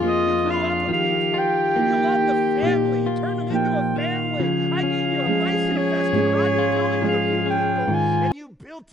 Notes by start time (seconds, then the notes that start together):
Already playing: F2 F3 F4 G#4
0.02 F3 A#3 G#4
0.07 D#5
0.46 D4
0.50 F5
0.89 D#3 F3 G4
0.93 F5
1.34 F4
1.38 G5
1.76 A#3 D#4 G4
2.22 D#4
2.63 A#2 A#3 D#4 G4
3.06 F4
3.50 F3 A#3 D#4 G4
3.55 G5
3.96 D#3 F5
4.39 C#3 F3 G#4 F5
4.83 C#4
5.26 F3 G#3 C#4 G#4
5.71 C#4
5.77 C#5
6.13 G#2 G#3 C#4 G#4
6.58 F4
7.02 F3 G#3 C#4 G#4
7.08 F5
7.46 C#4
7.50 G5
7.88 G#2 D#3 F4
7.94 G#5